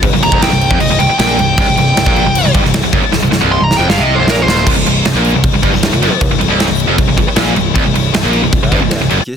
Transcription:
<<
  \new Staff \with { instrumentName = "Lead electric guitar" } { \time 4/4 \key c \minor \tempo 4 = 155 r8 bes''8 g''4 ees''8 g''8 g''4~ | g''8 g''2 r4. | r4 \tuplet 3/2 { c'''8 bes''8 g''8 f''8 ees''8 c''8 bes'8 c''4 } | r1 |
r1 | r1 | }
  \new Staff \with { instrumentName = "Distorted electric guitar" } { \clef bass \time 4/4 \key c \minor c,16 c,16 c,16 c,8 c,8 f,16 c,16 c,16 c,16 r16 bes,8 c,8 | c,16 c,16 c,8 c,16 bes,8 c,8 c,16 g,16 c,8 c,16 fis,16 r16 | c,16 c,16 c,16 c,8 c,8 f,16 g,16 c8 c,16 bes,8 ees,8 | c,16 c,16 c,8 c,16 bes,8 c,8 c,16 g,16 c,8 c,16 fis,16 r16 |
c,16 c,16 c,16 c,8 c,8 f,16 c,16 c,16 c,16 r16 bes,8 c,8 | c,16 c,16 c,8 c,16 bes,8 c,8 c,16 g,16 c,8 c,16 fis,16 r16 | }
  \new Staff \with { instrumentName = "Distorted electric guitar" } { \clef bass \time 4/4 \key c \minor c,16 c,16 c,16 c,8 c,8 f,16 c,16 c,16 c,16 r16 bes,8 c,8 | c,16 c,16 c,8 c,16 bes,8 c,8 c,16 g,16 c,8 c,16 fis,16 r16 | c,16 c,16 c,16 c,8 c,8 f,16 g,16 c8 c,16 bes,8 ees,8 | c,16 c,16 c,8 c,16 bes,8 c,8 c,16 g,16 c,8 c,16 fis,16 r16 |
c,16 c,16 c,16 c,8 c,8 f,16 c,16 c,16 c,16 r16 bes,8 c,8 | c,16 c,16 c,8 c,16 bes,8 c,8 c,16 g,16 c,8 c,16 fis,16 r16 | }
  \new Staff \with { instrumentName = "Picked electric bass" } { \clef bass \time 4/4 \key c \minor c,,16 c,,16 c,,16 c,,8 c,,8 f,,16 c,,16 c,,16 c,,16 r16 bes,,8 c,,8 | c,,16 c,,16 c,,8 c,,16 bes,,8 c,,8 c,,16 g,,16 c,,8 c,,16 fis,,16 r16 | c,,16 c,,16 c,,16 c,,8 c,,8 f,,16 g,,16 c,8 c,,16 bes,,8 ees,,8 | c,,16 c,,16 c,,8 c,,16 bes,,8 c,,8 c,,16 g,,16 c,,8 c,,16 fis,,16 r16 |
c,,16 c,,16 c,,16 c,,8 c,,8 f,,16 c,,16 c,,16 c,,16 r16 bes,,8 c,,8 | c,,16 c,,16 c,,8 c,,16 bes,,8 c,,8 c,,16 g,,16 c,,8 c,,16 fis,,16 r16 | }
  \new DrumStaff \with { instrumentName = "Drums" } \drummode { \time 4/4 <cymc bd>8 cymc16 bd16 <cymc sn>8 cymc16 bd16 cymc8 cymc8 <cymc sn>8 cymc8 | <cymc bd>8 cymc8 <cymc sn>16 bd16 cymc8 cymc8 <cymc bd>16 sn16 <cymc sn>8 <cymc bd>8 | sn8 sn8 r8 sn8 sn4 sn8 sn8 | <cymc bd>8 cymc8 <cymc sn>8 cymc8 <cymc bd>8 <cymc bd>8 <cymc sn>8 cymc8 |
<cymc bd>8 cymc8 <cymc sn>8 cymc8 <cymc bd>8 <cymc bd>8 <cymc sn>8 cymc8 | <cymc bd>8 cymc8 <cymc sn>8 cymc8 <cymc bd>8 <cymc bd>8 <cymc sn>8 cymc8 | }
>>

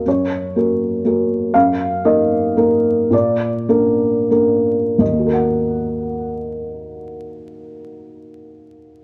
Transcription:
\new Staff \with { instrumentName = "Felt piano" } { \time 3/4 \key ees \minor \tempo 4 = 98 << { des''4 r2 | f''4 ees''2 | d''4 bes'4. r8 | <ees, ees bes ges' bes' ees'' ges''>2.~ |
<ees, ees bes ges' bes' ees'' ges''>2. | } \\ { ges,4 <bes ges' bes'>4 <bes ges' bes'>4 | ges,4 <bes ees' bes'>4 <bes ees' bes'>4 | bes,4 <bes d'>4 <bes d' bes'>4 | r2. |
r2. | } >> }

